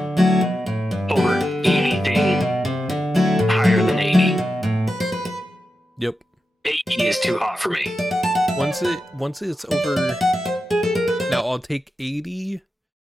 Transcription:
0.00 0.39 D3 medium
0.17 0.40 F#3 medium
0.17 0.41 A3 medium
0.17 0.41 E4 medium
0.17 0.41 F#4 loud
0.41 0.65 B2 medium
0.66 0.90 A2 medium
0.91 1.38 G2 medium
1.16 1.28 D3 medium
1.16 1.28 G3 medium
1.16 1.29 B3 medium
1.16 1.27 G4 medium
1.29 1.41 B3 soft
1.29 1.40 G4 medium
1.41 1.64 D3 medium
1.65 1.78 D3 medium
1.65 1.78 G3 medium
1.65 1.78 B3 medium
1.65 1.76 G4 medium
1.78 1.91 B3 medium
1.78 1.90 G4 medium
1.91 2.38 G2 medium
2.15 2.39 D3 medium
2.15 2.39 G3 medium
2.15 2.39 B3 medium
2.15 2.40 G4 medium
2.41 2.64 B2 medium
2.65 2.88 C3 medium
2.89 3.37 D3 medium
3.15 3.38 F#3 medium
3.15 3.39 A3 medium
3.15 3.39 E4 loud
3.15 3.39 F#4 medium
3.39 3.86 A2 medium
3.64 3.76 F#3 medium
3.64 3.76 A3 medium
3.64 3.77 E4 medium
3.64 3.75 F#4 medium
3.76 3.89 E4 medium
3.76 3.88 F#4 medium
3.89 4.36 D3 loud
4.13 4.26 F#3 medium
4.13 4.26 A3 medium
4.13 4.26 E4 loud
4.13 4.25 F#4 loud
4.26 4.39 E4 medium
4.26 4.38 F#4 medium
4.38 4.62 B2 medium
4.63 4.87 A2 medium
4.87 5.00 B4 medium
5.00 5.12 C5 loud
5.12 5.24 B4 medium
5.25 5.37 B4 loud
6.87 6.99 C5 medium
6.99 7.12 D5 loud
7.12 7.23 C5 medium
7.24 7.31 C5 loud
7.86 7.98 A4 medium
7.98 8.10 D5 loud
8.11 8.23 F#5 medium
8.23 8.35 A5 loud
8.35 8.47 F#5 medium
8.48 8.60 E5 medium
8.60 8.73 D5 medium
8.73 8.84 C5 medium
8.84 8.92 B4 medium
9.71 9.84 D5 loud
9.84 9.96 C5 medium
9.96 10.08 D5 loud
10.09 10.20 E5 medium
10.21 10.33 F#5 loud
10.33 10.46 E5 medium
10.45 10.53 C5 loud
10.70 10.82 G#4 medium
10.83 10.95 A4 medium
10.95 11.07 A#4 medium
11.08 11.19 B4 medium
11.20 11.32 C5 loud
11.32 11.41 D5 medium

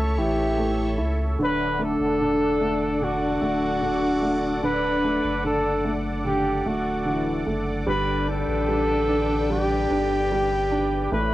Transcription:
0.00 0.19 C#2 loud
0.00 0.57 A3 medium
0.00 0.18 E4 medium
0.00 0.20 A4 medium
0.00 7.83 A4 medium
0.00 1.36 C#5 medium
0.00 1.36 E5 medium
0.00 1.36 C#6 medium
0.17 1.00 A1 loud
0.17 0.96 E3 medium
0.17 0.96 E4 medium
0.17 0.99 G4 medium
0.57 1.36 A3 medium
0.98 1.36 C#2 medium
0.98 1.37 E4 medium
1.39 1.96 D1 loud
1.39 2.20 D3 medium
1.39 6.62 D3 medium
1.39 6.62 D4 medium
1.39 11.08 D5 medium
1.39 7.84 F#5 medium
1.39 11.08 D6 medium
1.44 1.85 B4 loud
1.79 2.59 A3 medium
1.83 3.05 A4 loud
2.00 3.38 E1 medium
2.21 3.00 D3 soft
2.61 3.40 A3 medium
3.01 3.81 D3 medium
3.01 4.64 F#4 loud
3.41 4.59 D1 medium
3.41 4.21 A3 medium
3.82 4.61 D3 medium
4.22 5.03 A3 medium
4.63 5.20 D1 loud
4.63 5.43 D3 medium
4.63 5.41 B4 loud
5.04 5.83 A3 medium
5.24 6.62 F#1 medium
5.44 6.23 D3 medium
5.44 5.95 A4 medium
5.85 6.64 A3 medium
6.25 7.04 D3 medium
6.25 6.69 G4 medium
6.65 7.42 D1 loud
6.65 7.45 A3 medium
6.65 7.48 F#4 medium
7.05 7.84 D3 medium
7.05 7.46 E3 medium
7.05 7.46 E4 medium
7.46 7.84 F#1 medium
7.46 7.86 A3 medium
7.86 8.44 G1 loud
7.86 10.66 D3 medium
7.86 8.67 G3 medium
7.86 10.67 D4 medium
7.86 11.08 B4 medium
7.86 8.26 B4 loud
7.86 11.07 G5 medium
8.28 9.07 D4 medium
8.28 9.47 A4 loud
8.48 9.86 A1 medium
8.68 9.48 G3 medium
9.09 9.89 D4 medium
9.50 10.30 G3 medium
9.50 11.09 G4 loud
9.90 11.08 G1 medium
9.90 10.70 D4 medium
10.31 11.10 G3 medium
10.72 11.11 D4 medium
11.11 11.33 A1 loud
11.11 11.33 E3 medium
11.11 11.33 A3 medium
11.11 11.33 E4 medium
11.11 11.33 A4 medium
11.11 11.33 B4 medium
11.11 11.33 C#5 medium
11.11 11.33 E5 medium
11.11 11.33 C#6 medium

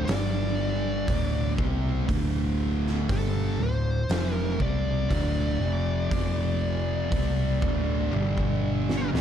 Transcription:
0.05 1.04 G1 medium
0.05 1.06 G2 medium
0.05 1.06 D3 medium
0.05 1.07 G3 loud
0.05 1.53 D5 medium
0.05 open hi-hat medium
0.09 snare loud
1.07 1.55 D1 medium
1.07 1.56 D2 medium
1.07 1.56 A2 loud
1.07 1.57 D3 loud
1.07 kick loud
1.07 open hi-hat medium
1.57 2.05 C2 medium
1.57 2.06 C3 medium
1.57 2.07 G3 medium
1.57 2.07 C4 loud
1.57 kick loud
2.08 3.05 D1 medium
2.08 3.07 D2 loud
2.08 3.07 A2 loud
2.08 3.08 D3 loud
2.08 kick loud
2.08 open hi-hat medium
2.87 snare soft
3.09 3.56 G1 medium
3.09 3.58 G2 medium
3.09 3.58 D3 medium
3.09 3.58 G3 loud
3.09 3.62 A4 medium
3.09 kick loud
3.09 open hi-hat medium
3.59 4.06 D1 medium
3.59 3.99 D2 medium
3.59 4.00 A2 medium
3.59 4.33 C5 medium
4.09 4.56 F1 medium
4.09 4.58 F2 medium
4.09 4.59 C3 medium
4.09 4.59 F3 loud
4.09 snare loud
4.09 open hi-hat medium
4.33 4.62 A#4 medium
4.60 5.07 C2 loud
4.60 5.09 C3 medium
4.60 5.09 G3 loud
4.60 5.09 C4 loud
4.60 9.10 D5 medium
4.60 kick loud
5.09 5.57 D1 loud
5.09 5.58 D2 medium
5.09 5.59 A2 medium
5.09 5.59 D3 medium
5.09 kick loud
5.09 open hi-hat medium
5.59 6.07 F1 medium
5.59 6.09 F2 medium
5.59 6.09 C3 medium
5.59 6.09 F3 loud
6.11 7.07 F1 medium
6.11 7.10 F2 medium
6.11 7.10 C3 loud
6.11 7.10 F3 loud
6.11 kick loud
6.11 open hi-hat medium
7.11 7.58 C2 loud
7.11 7.60 C3 medium
7.11 7.60 G3 loud
7.11 7.61 C4 medium
7.11 kick loud
7.11 open hi-hat medium
7.61 8.09 D1 medium
7.61 8.11 D2 medium
7.61 8.12 A2 medium
7.61 8.12 D3 loud
7.61 kick loud
8.11 9.09 G1 loud
8.11 9.11 G2 medium
8.11 9.11 D3 loud
8.11 9.11 G3 loud
8.11 high tom medium
8.38 kick medium
8.89 snare medium
9.12 9.21 D1 medium
9.12 9.21 D2 loud
9.12 9.21 A2 loud
9.12 9.21 D3 loud
9.12 snare medium

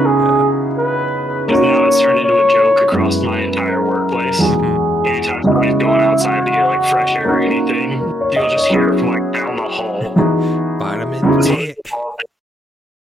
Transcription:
0.00 1.44 C#3 medium
0.00 1.45 B3 medium
0.00 1.45 D#4 medium
0.00 1.46 E4 medium
0.00 1.46 F#4 medium
0.00 1.47 G#4 medium
0.05 0.52 G#4 medium
0.78 1.45 B4 medium
1.48 2.90 A#3 medium
1.48 2.91 C#4 medium
1.48 2.92 D#4 medium
1.48 2.18 C#5 medium
1.54 2.93 F#4 medium
2.23 2.90 C#5 loud
2.92 4.34 F#2 medium
2.92 4.35 G#3 medium
2.92 4.36 B3 soft
2.92 3.70 B4 medium
2.96 4.36 C#4 soft
2.96 4.37 E4 medium
3.68 4.42 A#4 medium
4.38 5.46 E2 medium
4.38 4.46 F#3 soft
4.38 5.45 B3 soft
4.38 5.48 D#4 medium
4.38 5.48 F#4 medium
4.38 5.47 G#4 medium
4.46 5.44 G#3 soft
5.44 7.22 C#3 medium
5.44 7.23 G#3 medium
5.44 7.23 B3 medium
5.44 7.24 D#5 medium
5.49 7.24 E4 medium
5.49 7.25 F#4 medium
5.84 6.23 E4 medium
6.21 7.64 F#4 loud
7.25 8.67 A#3 medium
7.25 8.69 C#4 medium
7.25 8.69 D#4 medium
7.30 8.70 F#4 medium
8.00 8.20 A#4 medium
8.21 8.35 C#5 medium
8.36 8.56 D#5 medium
8.58 8.92 C#5 medium
8.70 10.12 F#3 medium
8.70 10.13 B3 medium
8.70 10.14 C#4 medium
8.74 10.14 E4 medium
8.74 10.15 G#4 medium
10.16 11.24 E3 medium
10.16 11.22 B3 medium
10.16 11.23 D#4 medium
10.16 11.25 F#4 medium
10.16 11.26 G#4 medium
11.22 11.55 C#3 medium
11.22 11.55 B3 medium
11.22 11.55 D#4 medium
11.22 11.55 E4 medium
11.27 11.55 F#4 medium
11.27 11.55 G#4 medium

